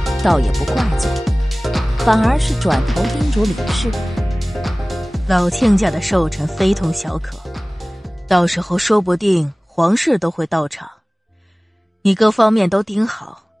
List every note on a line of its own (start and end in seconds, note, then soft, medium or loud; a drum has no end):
0.00 3.22 A#4 medium
0.00 3.22 A#5 medium
0.06 0.28 C2 loud
0.06 0.28 F4 medium
0.06 0.28 G4 medium
0.06 0.28 A#4 medium
0.06 0.28 C5 medium
0.06 0.28 G5 medium
0.06 open hi-hat medium
0.06 tambourine medium
0.06 high woodblock medium
0.06 shaker medium
0.19 snare soft
0.19 closed hi-hat medium
0.19 tambourine soft
0.19 shaker medium
0.30 0.65 C2 loud
0.30 0.64 F4 medium
0.30 0.64 G4 medium
0.30 0.64 A#4 medium
0.30 0.64 C5 medium
0.30 0.64 F5 loud
0.30 kick loud
0.30 closed hi-hat medium
0.30 tambourine medium
0.30 shaker medium
0.30 shaker soft
0.43 closed hi-hat soft
0.54 open hi-hat loud
0.54 tambourine medium
0.54 shaker medium
0.68 0.89 C2 medium
0.68 0.81 F4 medium
0.68 0.81 G4 medium
0.68 0.81 A#4 medium
0.68 0.81 C5 medium
0.68 0.81 D#5 loud
0.68 closed hi-hat medium
0.68 tambourine soft
0.68 high woodblock medium
0.68 shaker soft
0.79 kick loud
0.79 snare loud
0.79 clap loud
0.79 closed hi-hat medium
0.79 tambourine soft
0.79 shaker medium
0.79 shaker soft
0.92 1.01 C2 loud
0.92 1.01 F4 medium
0.92 1.01 G4 medium
0.92 1.01 A#4 medium
0.92 1.01 C5 medium
0.92 1.01 G5 loud
0.92 tambourine soft
1.03 1.16 C2 loud
1.03 1.18 F4 loud
1.03 1.18 G4 medium
1.03 1.18 A#4 medium
1.03 1.18 C5 medium
1.03 1.18 F5 loud
1.03 open hi-hat medium
1.03 tambourine medium
1.03 shaker medium
1.16 closed hi-hat soft
1.16 closed hi-hat medium
1.16 tambourine soft
1.16 shaker soft
1.27 kick loud
1.27 closed hi-hat medium
1.27 tambourine medium
1.27 shaker medium
1.27 shaker soft
1.40 snare soft
1.40 tambourine soft
1.51 open hi-hat medium
1.51 open hi-hat loud
1.51 tambourine medium
1.51 shaker medium
1.64 1.97 A#1 loud
1.64 1.97 F4 medium
1.64 1.97 G#4 medium
1.64 1.97 A#4 medium
1.64 1.97 C5 medium
1.64 1.97 D#5 loud
1.64 closed hi-hat medium
1.64 tambourine soft
1.64 high woodblock medium
1.64 shaker soft
1.75 kick loud
1.75 snare loud
1.75 clap loud
1.75 closed hi-hat medium
1.75 tambourine medium
1.75 shaker medium
1.75 shaker soft
1.88 snare soft
1.88 tambourine soft
2.00 2.22 A#1 loud
2.00 2.21 F4 medium
2.00 2.21 G#4 medium
2.00 2.21 A#4 medium
2.00 2.21 C5 medium
2.00 2.21 F5 medium
2.00 snare soft
2.00 clap medium
2.00 open hi-hat medium
2.00 tambourine medium
2.00 high woodblock medium
2.00 shaker medium
2.13 closed hi-hat medium
2.13 tambourine soft
2.13 shaker soft
2.23 2.70 A#1 loud
2.23 2.58 F4 medium
2.23 2.58 G#4 medium
2.23 2.58 A#4 medium
2.23 2.58 C5 medium
2.23 2.58 D#5 loud
2.23 kick loud
2.23 closed hi-hat medium
2.23 tambourine medium
2.23 shaker medium
2.23 shaker soft
2.36 tambourine soft
2.48 open hi-hat loud
2.48 tambourine medium
2.48 shaker medium
2.61 snare soft
2.61 closed hi-hat medium
2.61 tambourine soft
2.61 high woodblock medium
2.61 shaker soft
2.72 2.94 A#1 loud
2.72 2.87 F4 medium
2.72 2.87 G#4 medium
2.72 2.87 A#4 medium
2.72 2.87 C5 medium
2.72 2.87 D5 medium
2.72 kick loud
2.72 snare loud
2.72 snare medium
2.72 clap loud
2.72 closed hi-hat medium
2.72 tambourine soft
2.72 shaker medium
2.72 shaker soft
2.85 snare medium
2.85 tambourine soft
2.88 snare medium
2.96 3.18 A#1 loud
2.96 3.19 F4 medium
2.96 3.19 G#4 medium
2.96 3.19 A#4 medium
2.96 3.19 C5 medium
2.96 3.19 F5 loud
2.96 open hi-hat medium
2.96 tambourine medium
2.96 shaker medium
3.04 snare loud
3.09 closed hi-hat medium
3.09 tambourine soft
3.09 shaker soft
3.20 kick loud
3.20 crash medium
3.20 tambourine medium
3.20 downlifter medium
3.20 shaker medium
3.34 snare soft
3.34 tambourine soft
3.45 open hi-hat loud
3.45 tambourine medium
3.45 shaker medium
3.58 3.91 F1 medium
3.58 3.90 F4 medium
3.58 3.90 G#4 medium
3.58 3.90 C5 medium
3.58 3.90 D#5 medium
3.58 3.91 F5 medium
3.58 closed hi-hat soft
3.58 tambourine soft
3.69 kick loud
3.69 snare loud
3.69 clap loud
3.69 tambourine medium
3.69 shaker medium
3.82 snare soft
3.82 tambourine soft
3.93 4.15 F1 loud
3.93 4.15 F4 medium
3.93 4.15 G#4 medium
3.93 4.15 C5 medium
3.93 4.15 D#5 medium
3.93 4.15 G5 medium
3.93 open hi-hat medium
3.93 tambourine medium
3.93 shaker medium
4.06 snare soft
4.06 tambourine soft
4.16 4.52 F1 loud
4.16 4.52 F4 medium
4.16 4.52 G#4 medium
4.16 4.52 C5 medium
4.16 4.52 D#5 medium
4.16 4.52 F5 medium
4.16 kick loud
4.16 tambourine medium
4.16 shaker medium
4.31 closed hi-hat soft
4.41 open hi-hat loud
4.41 tambourine medium
4.41 shaker medium
4.55 4.76 F1 medium
4.55 4.68 F4 medium
4.55 4.68 G#4 medium
4.55 4.68 C5 medium
4.55 4.68 D#5 medium
4.55 4.68 F5 loud
4.55 tambourine soft
4.65 kick loud
4.65 snare loud
4.65 clap loud
4.65 tambourine medium
4.65 shaker medium
4.79 4.88 F1 medium
4.79 4.88 F4 medium
4.79 4.88 G#4 medium
4.79 4.88 C5 medium
4.79 4.88 D#5 medium
4.79 4.88 G5 medium
4.79 tambourine soft
4.90 5.03 F1 medium
4.90 5.05 F4 loud
4.90 5.05 G#4 medium
4.90 5.05 C5 medium
4.90 5.05 D#5 medium
4.90 5.05 F5 loud
4.90 open hi-hat medium
4.90 tambourine medium
4.90 shaker medium
5.03 closed hi-hat soft
5.03 tambourine soft
5.13 kick loud
5.13 tambourine medium
5.13 shaker medium
5.27 snare soft
5.27 tambourine soft
5.38 open hi-hat loud
5.38 open hi-hat medium
5.38 tambourine medium
5.52 5.84 G1 medium
5.52 5.84 F4 medium
5.52 5.84 G4 medium
5.52 5.84 A#4 medium
5.52 5.84 D5 medium
5.52 5.84 F5 medium
5.52 tambourine soft
5.62 kick loud
5.62 snare loud
5.62 clap loud
5.62 tambourine medium
5.62 shaker medium
5.76 snare soft
5.76 tambourine soft
5.87 6.09 G1 loud
5.87 6.08 F4 medium
5.87 6.08 G4 medium
5.87 6.08 A#4 medium
5.87 6.08 D5 medium
5.87 6.08 G5 medium
5.87 snare soft
5.87 open hi-hat medium
5.87 tambourine medium
5.87 shaker medium
6.00 tambourine soft
6.10 6.46 G1 loud
6.10 6.45 F4 medium
6.10 6.45 G4 medium
6.10 6.45 A#4 medium
6.10 6.45 D5 medium
6.10 6.45 F5 medium
6.10 kick loud
6.10 tambourine soft
6.10 shaker medium
6.25 tambourine soft
6.35 open hi-hat loud
6.35 tambourine medium
6.35 shaker medium
6.48 6.70 G1 medium
6.48 6.62 F4 medium
6.48 6.62 G4 medium
6.48 6.62 A#4 medium
6.48 6.62 D5 medium
6.48 6.62 F5 medium
6.48 snare soft
6.48 tambourine soft
6.59 kick loud
6.59 snare loud
6.59 clap loud
6.59 tambourine medium
6.59 shaker medium
6.72 6.81 G2 loud
6.72 6.82 F4 medium
6.72 6.82 G4 medium
6.72 6.82 A#4 medium
6.72 6.82 D5 medium
6.72 6.82 G5 medium
6.72 snare soft
6.72 tambourine soft
6.83 6.96 G1 medium
6.83 6.99 F4 medium
6.83 6.99 G4 medium
6.83 6.99 A#4 medium
6.83 6.99 D5 medium
6.83 6.99 F5 loud
6.83 open hi-hat medium
6.83 tambourine medium
6.83 shaker medium
6.97 tambourine soft
7.08 kick loud
7.08 tambourine medium
7.08 shaker medium
7.21 snare soft
7.21 tambourine soft
7.32 open hi-hat loud
7.32 tambourine loud
7.32 shaker medium
7.45 7.78 C2 medium
7.45 7.78 F4 medium
7.45 7.78 G4 medium
7.45 7.78 A#4 medium
7.45 7.78 C5 medium
7.45 7.78 F5 medium
7.45 closed hi-hat soft
7.45 tambourine soft
7.56 kick loud
7.56 snare loud
7.56 clap loud
7.56 tambourine soft
7.56 shaker medium
7.69 snare soft
7.69 tambourine soft
7.80 8.02 C2 medium
7.80 8.02 F4 medium
7.80 8.02 G4 medium
7.80 8.02 A#4 medium
7.80 8.02 C5 medium
7.80 8.02 G5 medium
7.80 open hi-hat medium
7.80 tambourine medium
7.80 shaker medium
7.94 snare soft
7.94 tambourine soft
8.04 8.39 C2 loud
8.04 8.39 F4 medium
8.04 8.39 G4 medium
8.04 8.39 A#4 medium
8.04 8.39 C5 medium
8.04 8.39 F5 medium
8.04 kick loud
8.04 tambourine soft
8.04 shaker medium
8.18 closed hi-hat soft
8.29 open hi-hat loud
8.29 tambourine medium
8.29 shaker medium
8.42 8.63 C2 medium
8.42 8.55 F4 medium
8.42 8.55 G4 medium
8.42 8.55 A#4 medium
8.42 8.55 C5 medium
8.42 8.55 D#5 medium
8.42 tambourine soft
8.53 kick loud
8.53 snare loud
8.53 clap loud
8.53 tambourine medium
8.53 shaker medium
8.66 8.75 C2 medium
8.66 8.75 F4 medium
8.66 8.75 G4 medium
8.66 8.75 A#4 medium
8.66 8.75 C5 medium
8.66 8.75 G5 medium
8.66 tambourine soft
8.77 8.90 C2 medium
8.77 8.92 F4 medium
8.77 8.92 G4 medium
8.77 8.92 A#4 medium
8.77 8.92 C5 medium
8.77 8.92 F5 loud
8.77 open hi-hat medium
8.77 tambourine medium
8.77 shaker medium
8.90 closed hi-hat soft
8.90 tambourine soft
9.01 kick loud
9.01 tambourine medium
9.01 shaker medium
9.14 snare soft
9.14 tambourine soft
9.25 open hi-hat loud
9.25 open hi-hat medium
9.25 tambourine medium
9.39 9.72 A#1 medium
9.39 9.71 F4 medium
9.39 9.71 G#4 medium
9.39 9.71 A#4 medium
9.39 9.71 C5 medium
9.39 9.71 D#5 medium
9.39 tambourine soft
9.50 kick loud
9.50 snare loud
9.50 clap loud
9.50 tambourine medium
9.50 shaker medium
9.63 snare soft
9.63 tambourine soft
9.74 9.96 A#1 medium
9.74 9.95 F4 medium
9.74 9.95 G#4 medium
9.74 9.95 A#4 medium
9.74 9.95 C5 medium
9.74 9.95 F5 medium
9.74 snare soft
9.74 open hi-hat medium
9.74 tambourine medium
9.74 shaker medium
9.87 tambourine soft
9.98 10.33 A#1 medium
9.98 10.32 F4 medium
9.98 10.32 G#4 medium
9.98 10.32 A#4 medium
9.98 10.32 C5 medium
9.98 10.32 D#5 medium
9.98 kick loud
9.98 tambourine soft
9.98 shaker medium
10.11 tambourine soft
10.22 open hi-hat loud
10.22 tambourine medium
10.22 shaker medium
10.35 10.57 A#1 medium
10.35 10.49 F4 medium
10.35 10.49 G#4 medium
10.35 10.49 A#4 medium
10.35 10.49 C5 medium
10.35 10.49 D5 medium
10.35 snare soft
10.35 tambourine soft
10.46 kick loud
10.46 snare loud
10.46 clap loud
10.46 shaker medium
10.59 10.68 A#1 medium
10.59 10.69 F4 medium
10.59 10.69 G#4 medium
10.59 10.69 A#4 medium
10.59 10.69 C5 medium
10.59 10.69 F5 medium
10.59 snare soft
10.59 tambourine soft
10.70 10.93 A#1 medium
10.70 10.86 F4 medium
10.70 10.86 G#4 medium
10.70 10.86 A#4 medium
10.70 10.86 C5 medium
10.70 10.86 D#5 loud
10.70 open hi-hat medium
10.70 tambourine medium
10.70 shaker medium
10.84 snare soft
10.84 tambourine soft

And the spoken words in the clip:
倒也不怪罪，反而是转头叮嘱李氏：“老亲家的寿辰非同小可，到时候说不定皇室都会到场。你各方面都盯好，